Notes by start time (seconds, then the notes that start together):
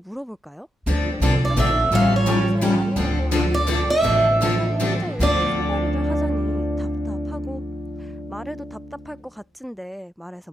0.86 D2 D3 F3 C4 D4 A4
1.20 C2 D3 F3 C4 D4 A4
1.45 D5
1.56 A#1 D3 F3 C4 D4 A4 E5
1.90 A1 F3 G3 C#4 G4 A4
1.95 F5
2.16 C#5
2.26 F3 G3 C#4 G4 A4
2.61 F3 G3 C#4 G4 A4
2.96 D2 D3 F3 C4 D4 A4
3.32 D3 F3 C4 D4 A4
3.54 D5
3.67 D3 F3 C4 D4 A4
3.90 E5
4.03 A1 D3 F3 C4 D4 A4
4.41 D3 F3 C4 D4 A4
4.80 D3 F3 C4 D4 A4
5.19 D2 D3 F3 C4 D4 A4 D5